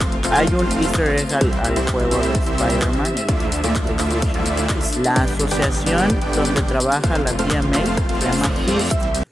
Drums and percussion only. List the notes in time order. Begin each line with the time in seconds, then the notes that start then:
0.00 kick, clap, closed hi-hat, shaker
0.12 closed hi-hat
0.24 clap, open hi-hat, shaker
0.36 closed hi-hat, shaker
0.47 kick, closed hi-hat, shaker
0.59 closed hi-hat
0.71 open hi-hat, shaker
0.82 closed hi-hat, shaker
0.94 kick, clap, closed hi-hat, shaker
1.06 closed hi-hat
1.18 open hi-hat, shaker
1.29 closed hi-hat, shaker
1.41 kick, closed hi-hat, shaker
1.53 closed hi-hat
1.64 open hi-hat, shaker
1.76 closed hi-hat, shaker
1.88 kick, clap, closed hi-hat, shaker
2.00 closed hi-hat
2.11 open hi-hat, shaker
2.23 closed hi-hat, shaker
2.35 kick, closed hi-hat, shaker
2.46 closed hi-hat
2.58 open hi-hat, shaker
2.70 closed hi-hat, shaker
2.82 kick, clap, closed hi-hat, shaker
2.93 closed hi-hat
3.05 open hi-hat, shaker
3.17 closed hi-hat, shaker
3.29 kick, closed hi-hat, shaker
3.40 closed hi-hat
3.52 open hi-hat, shaker
3.64 closed hi-hat, shaker
3.75 kick, clap, closed hi-hat, shaker
3.87 closed hi-hat
3.99 clap, open hi-hat, shaker
4.11 closed hi-hat, shaker
4.22 kick, closed hi-hat, shaker
4.34 closed hi-hat
4.46 open hi-hat, shaker
4.57 closed hi-hat, shaker
4.69 kick, clap, closed hi-hat, shaker
4.81 closed hi-hat
4.93 open hi-hat, shaker
5.04 closed hi-hat, shaker
5.16 kick, closed hi-hat, shaker
5.28 closed hi-hat
5.39 open hi-hat, shaker
5.51 closed hi-hat, shaker
5.63 kick, clap, closed hi-hat, shaker
5.75 closed hi-hat
5.86 open hi-hat, shaker
5.98 closed hi-hat, shaker
6.10 kick, closed hi-hat, shaker
6.21 closed hi-hat
6.33 open hi-hat, shaker
6.45 closed hi-hat, shaker
6.57 kick, clap, closed hi-hat, shaker
6.68 closed hi-hat
6.80 open hi-hat, shaker
6.92 closed hi-hat, shaker
7.04 kick, closed hi-hat, shaker
7.15 cross-stick, closed hi-hat
7.27 open hi-hat, shaker
7.39 closed hi-hat, shaker
7.50 kick, clap, closed hi-hat, shaker
7.62 closed hi-hat
7.74 clap, open hi-hat, shaker
7.86 closed hi-hat, shaker
7.97 kick, cross-stick, closed hi-hat, shaker
8.09 closed hi-hat
8.21 open hi-hat, shaker
8.32 closed hi-hat, shaker
8.44 kick, clap, closed hi-hat, shaker
8.56 closed hi-hat
8.68 open hi-hat, shaker
8.79 closed hi-hat, shaker
8.91 kick, closed hi-hat, shaker
9.03 closed hi-hat
9.14 open hi-hat, ride, shaker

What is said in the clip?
hay un easter egg al, al juego de Spider-Man, el que está en PlayStation. Nice. La asociación donde trabaja la tía May se llama Exacto. Fist.